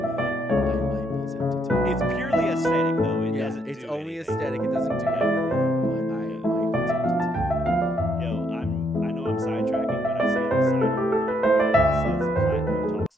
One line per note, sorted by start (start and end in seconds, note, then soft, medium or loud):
0.00 0.18 B2 soft
0.00 0.46 B3 soft
0.00 0.46 E4 soft
0.00 0.19 E5 medium
0.18 0.49 B2 soft
0.18 0.50 D5 medium
0.49 0.80 C#2 soft
0.49 0.78 C#3 medium
0.49 1.67 A3 soft
0.49 1.67 E4 soft
0.49 0.57 C#5 medium
0.57 0.64 D5 medium
0.63 1.40 C#5 medium
0.80 1.09 C#3 soft
1.10 1.39 C#3 soft
1.40 1.70 C#3 medium
1.70 2.00 B1 medium
1.70 2.00 B2 medium
1.70 2.28 B3 soft
1.70 2.28 D4 soft
1.70 1.88 B4 medium
2.01 2.32 B2 soft
2.01 2.20 D5 medium
2.33 2.64 E3 medium
2.33 2.94 B3 soft
2.33 2.94 D4 soft
2.33 2.62 E5 medium
2.65 2.97 E3 medium
2.65 2.84 B4 medium
2.98 3.44 A2 soft
2.98 3.51 A3 soft
2.98 3.51 C#4 soft
2.98 3.92 A4 medium
4.28 4.59 A2 soft
4.28 4.44 A4 medium
4.44 4.60 B4 soft
4.59 4.83 E3 soft
4.59 4.83 A3 soft
4.59 4.83 C4 soft
4.59 4.76 C5 medium
4.75 4.91 E5 medium
4.90 5.21 B2 soft
4.90 5.06 D5 medium
5.07 5.22 E5 medium
5.21 5.44 E3 soft
5.21 5.44 G#3 soft
5.21 5.44 E4 soft
5.21 5.37 D5 medium
5.37 5.52 B4 medium
5.51 5.81 C3 medium
5.51 6.43 C5 medium
5.82 6.26 E3 soft
5.82 6.26 A3 soft
5.82 6.27 E4 soft
6.44 6.65 E3 soft
6.44 6.66 A3 soft
6.44 6.66 E4 medium
6.74 7.03 B2 medium
6.74 6.89 D5 medium
6.89 7.04 E5 medium
7.04 7.26 F3 soft
7.04 7.26 B3 soft
7.04 7.27 D4 soft
7.04 7.19 F5 medium
7.20 7.35 A5 medium
7.34 7.65 D2 soft
7.34 7.50 G5 medium
7.50 7.66 E5 medium
7.66 7.89 F3 soft
7.66 7.89 B3 soft
7.66 7.82 F5 medium
7.82 7.98 D5 medium
7.98 8.29 E2 soft
7.98 8.55 E5 medium
8.30 8.53 A3 soft
8.30 8.53 C4 soft
8.30 8.54 E4 soft
8.62 8.93 E2 soft
8.94 9.17 G#3 soft
8.94 9.18 B3 soft
8.94 9.18 E4 soft
9.25 9.57 A2 soft
9.25 9.42 A4 medium
9.42 9.58 B4 medium
9.57 9.81 A3 soft
9.57 9.81 C4 soft
9.57 9.81 E4 soft
9.57 9.74 C5 soft
9.74 9.89 E5 medium
9.89 10.19 B2 soft
9.89 10.05 D5 medium
10.05 10.20 E5 medium
10.20 10.43 G#3 soft
10.20 10.43 B3 soft
10.20 10.43 E4 soft
10.20 10.36 D5 medium
10.36 10.51 B4 medium
10.51 10.81 C3 medium
10.51 10.66 C5 medium
10.67 10.82 B4 medium
10.81 11.26 A3 soft
10.81 11.26 E4 soft
10.81 10.97 A4 medium
10.97 11.13 G4 medium
11.12 11.28 A4 medium
11.28 11.43 B4 medium
11.43 11.66 A3 medium
11.43 11.66 E4 medium
11.43 11.59 C5 medium
11.60 11.75 D5 medium
11.74 12.04 D2 medium
11.74 12.05 E5 medium
12.05 12.28 F3 soft
12.05 12.28 B3 soft
12.05 12.28 F4 soft
12.05 12.21 D5 medium
12.21 12.36 B4 medium
12.36 12.66 D#2 soft
12.36 12.51 C5 medium
12.52 12.67 A4 medium
12.67 12.90 F#3 soft
12.67 12.90 A3 soft
12.67 12.91 D#4 soft
12.67 12.83 B4 medium
12.83 12.99 G#4 soft
12.98 13.06 E2 soft
12.98 13.06 A4 medium